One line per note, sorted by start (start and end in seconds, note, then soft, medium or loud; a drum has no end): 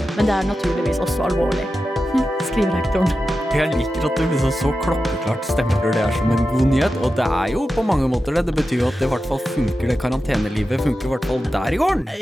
0.00 0.16 D4 medium
0.00 0.16 F4 medium
0.00 0.16 A4 medium
0.09 0.19 F4 medium
0.09 snare medium
0.20 0.28 G1 loud
0.20 1.93 D4 medium
0.20 3.69 G4 medium
0.20 1.93 G4 medium
0.20 1.94 B4 medium
0.20 1.93 B4 medium
0.20 3.69 D5 medium
0.20 0.30 D5 loud
0.20 5.45 B5 medium
0.20 kick loud
0.20 crash medium
0.31 0.41 G4 medium
0.41 0.50 G1 loud
0.41 0.52 B3 medium
0.41 closed hi-hat medium
0.53 0.63 D5 medium
0.64 0.72 G1 loud
0.64 0.74 G4 medium
0.64 snare loud
0.64 closed hi-hat medium
0.75 0.85 B3 medium
0.86 0.95 G1 loud
0.86 0.96 D5 medium
0.86 kick loud
0.86 closed hi-hat medium
0.97 1.07 G4 medium
1.08 1.17 G1 loud
1.08 1.18 B3 medium
1.08 kick medium
1.08 closed hi-hat medium
1.19 1.29 D5 medium
1.30 1.39 G1 loud
1.30 1.40 G4 medium
1.30 closed hi-hat medium
1.41 1.50 G1 loud
1.41 1.51 B3 medium
1.52 1.61 G1 loud
1.52 1.62 D5 loud
1.52 snare loud
1.52 closed hi-hat medium
1.63 1.73 G4 medium
1.74 1.83 G2 medium
1.74 1.84 B3 medium
1.74 closed hi-hat medium
1.85 1.95 D5 medium
1.96 2.05 E1 loud
1.96 3.69 E4 medium
1.96 2.06 G4 medium
1.96 3.69 G4 medium
1.96 3.69 B4 medium
1.96 5.46 E5 medium
1.96 kick loud
1.96 closed hi-hat medium
2.07 2.17 D4 medium
2.18 2.27 E1 loud
2.18 2.28 E5 medium
2.18 closed hi-hat medium
2.29 2.39 G4 medium
2.40 snare loud
2.40 closed hi-hat medium
2.51 2.60 E1 loud
2.51 2.61 E5 medium
2.62 2.72 G4 medium
2.62 closed hi-hat medium
2.73 2.82 E2 loud
2.73 2.84 D4 medium
2.84 2.93 E1 loud
2.84 2.95 E5 loud
2.84 kick medium
2.84 closed hi-hat medium
2.95 3.06 G4 medium
3.06 3.15 E1 loud
3.06 3.17 D4 medium
3.06 kick loud
3.06 closed hi-hat medium
3.17 3.26 E1 loud
3.17 3.28 E5 medium
3.28 3.37 E1 loud
3.28 3.39 G4 loud
3.28 snare loud
3.28 closed hi-hat medium
3.39 3.50 D4 medium
3.51 3.59 E1 loud
3.51 3.61 E5 medium
3.51 closed hi-hat medium
3.62 3.72 G4 medium
3.73 3.81 A1 loud
3.73 5.46 E4 medium
3.73 5.47 A4 medium
3.73 5.46 A4 medium
3.73 3.83 C5 loud
3.73 5.46 C5 medium
3.73 5.47 C5 medium
3.73 kick loud
3.73 closed hi-hat medium
3.84 3.94 A4 medium
3.94 4.03 A1 medium
3.94 4.05 B3 medium
3.94 closed hi-hat medium
4.06 4.16 C5 medium
4.16 4.25 A1 loud
4.16 4.27 A4 medium
4.16 snare loud
4.16 closed hi-hat medium
4.28 4.38 B3 medium
4.39 4.48 A1 loud
4.39 4.49 C5 medium
4.39 kick loud
4.39 closed hi-hat medium
4.50 4.60 A4 medium
4.61 4.70 A1 loud
4.61 4.71 B3 medium
4.61 kick medium
4.61 closed hi-hat medium
4.72 4.82 C5 medium
4.83 4.92 A1 loud
4.83 4.93 A4 medium
4.83 closed hi-hat medium
4.94 5.03 A1 loud
4.94 5.04 B3 medium
5.05 5.14 A1 loud
5.05 5.15 C5 medium
5.05 snare loud
5.05 closed hi-hat medium
5.16 5.26 A4 medium
5.27 5.36 A2 medium
5.27 5.37 B3 medium
5.27 closed hi-hat medium
5.38 5.48 C5 medium
5.49 5.58 D2 loud
5.49 5.59 F4 loud
5.49 7.22 F4 medium
5.49 7.22 A4 medium
5.49 7.22 D5 medium
5.49 7.24 D5 medium
5.49 7.24 C6 medium
5.49 kick loud
5.49 closed hi-hat medium
5.60 5.70 C4 medium
5.71 5.80 D2 loud
5.71 5.81 D5 medium
5.71 closed hi-hat medium
5.71 cowbell medium
5.82 5.92 F4 medium
5.93 snare loud
5.93 closed hi-hat medium
6.04 6.13 D2 loud
6.04 6.14 D5 medium
6.04 mid tom medium
6.15 6.25 F4 medium
6.15 kick loud
6.15 closed hi-hat medium
6.15 mid tom medium
6.15 cowbell medium
6.26 6.35 D3 loud
6.26 6.36 C4 medium
6.37 6.46 D2 loud
6.37 6.47 D5 loud
6.37 kick medium
6.37 closed hi-hat medium
6.48 6.59 F4 medium
6.59 6.68 D2 loud
6.59 6.70 C4 medium
6.59 kick loud
6.59 closed hi-hat medium
6.70 6.79 D2 loud
6.70 6.81 D5 medium
6.81 6.90 D2 loud
6.81 6.92 F4 medium
6.81 snare loud
6.81 closed hi-hat medium
6.92 7.03 C4 medium
6.92 mid tom medium
7.03 7.12 D2 loud
7.03 7.14 D5 medium
7.03 closed hi-hat medium
7.15 7.25 F4 medium
7.25 7.34 E1 loud
7.25 8.98 E4 medium
7.25 8.98 A4 medium
7.25 8.98 B4 medium
7.25 kick loud
7.25 closed hi-hat medium
7.47 7.56 E1 medium
7.47 closed hi-hat medium
7.69 7.78 E1 loud
7.69 snare loud
7.69 closed hi-hat medium
7.92 8.00 E1 loud
7.92 kick loud
7.92 closed hi-hat medium
8.14 8.23 E1 loud
8.14 kick medium
8.14 closed hi-hat medium
8.36 8.45 E1 loud
8.36 closed hi-hat medium
8.47 8.56 E1 medium
8.58 8.67 E1 loud
8.58 snare loud
8.58 closed hi-hat medium
8.80 8.89 E2 loud
8.80 closed hi-hat medium
8.80 mid tom medium
9.02 9.11 F1 loud
9.02 10.75 F4 medium
9.02 10.75 A4 medium
9.02 10.75 C5 medium
9.02 closed hi-hat medium
9.24 9.33 F1 medium
9.24 closed hi-hat medium
9.46 snare loud
9.46 closed hi-hat medium
9.57 9.66 F1 loud
9.68 kick medium
9.68 closed hi-hat medium
9.79 9.88 F2 medium
9.90 9.99 F1 loud
9.90 kick medium
9.90 closed hi-hat medium
10.12 10.21 F1 loud
10.12 closed hi-hat medium
10.23 10.32 F1 loud
10.34 10.43 F1 loud
10.34 snare loud
10.34 closed hi-hat medium
10.56 10.65 F1 loud
10.56 closed hi-hat medium
10.56 mid tom medium
10.78 10.87 G1 loud
10.78 12.03 D4 medium
10.78 12.03 G4 medium
10.78 12.03 B4 medium
10.78 kick loud
10.78 closed hi-hat medium
11.00 11.09 G1 medium
11.00 closed hi-hat medium
11.22 11.31 G1 loud
11.22 snare loud
11.22 closed hi-hat medium
11.45 11.53 G1 loud
11.45 kick medium
11.45 closed hi-hat medium
11.67 11.76 G1 loud
11.67 kick medium
11.67 closed hi-hat medium
11.89 11.98 G1 loud
11.89 closed hi-hat medium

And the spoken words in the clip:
men det er naturligvis også alvorlig. Hm, Skriver rektoren. Jeg liker at du liksom så klokkeklart stempler det her som en god nyhet, og det er jo på mange måter det. Det betyr jo at det i hvert fall funker, det karantenelivet funker i hvert fall der i gården.